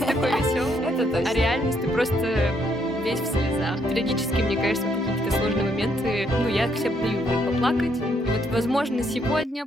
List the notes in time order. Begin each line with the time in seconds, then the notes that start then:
Already playing: F3 C4 F4 A4 G5
0.14 F1 D4 A4 F5
0.39 F1 C4 A4 C5 A5, taiko
0.64 F1 A4 F5
1.13 F1 A4 F5
1.37 F1 D4 A4 C5 A5, taiko
1.51 E4
1.62 F1 F4 A4 F5, taiko low-mid
1.75 G4
1.86 F1 F4 A4 C5, taiko mid
1.99 G4
2.11 F1 E4 A4 F5, taiko low
2.24 F4
2.35 E1 G3 C4 D4 E4 G4 C5 D5 E5, taiko
2.60 E1 G4 C5
3.10 E1 G4 C5
3.34 E1 D4 G4 C5 E5, taiko
3.59 E1 G4 C5
3.83 E1 C4 E4 G4 D5
4.08 E1 G4 C5
4.32 E1 E4 G4 C5 E5, taiko
4.57 E1 G4 C5 E5
5.06 E1 G4 C5
5.31 E1 D4 G4 C5 E5, taiko
5.55 E1 G4 C5
5.80 E1 C4 E4 G4
6.04 E1 G4 C5
6.29 E1 E3 B3 D4 G4 B4 E5, taiko
6.54 E1 G4 D5
6.78 E4
7.03 E1 G4 D5
7.27 E1 B3 G4 B4 E5
7.51 E1 G4 D5
7.76 E1 E4 G4 B4
8.00 E1 A3 B3 G4 A4 D5
8.25 A1 A3 C4 E4 G4 C5 E5
8.50 A1 G4 A4 C5
8.99 A1 G4 A4 C5
9.24 A1 G4 C5 E5